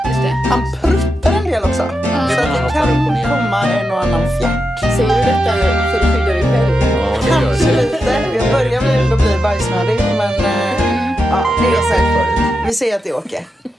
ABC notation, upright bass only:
X:1
M:4/4
L:1/8
Q:"Swing" 1/4=151
K:Bb
V:1 name="Upright bass" clef=bass
C,,4 D,,2 =E,,2 | F,,4 D,,2 C,,2 | B,,,4 F,,,4 | [K:Eb] B,,,2 F,,2 E,,2 D,,2 |
C,,2 D,,2 C,,2 B,,, z | A,,, z B,,,2 C,,2 E,,2 | B,,2 A,,2 G,,2 F,,2 | E,,2 _F,,2 E,,2 D,,2 |]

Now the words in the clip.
Just det. Han pruttar en del också. Det är Så det och kan ner. komma en och annan fjärt. Säger du detta för att skydda dig själv? Ja, det gör Kanske det lite. Det Jag är börjar väl ändå bli bajsnödig. Men eh, ja, det Det är säkert. förut. Vi ser att det åker.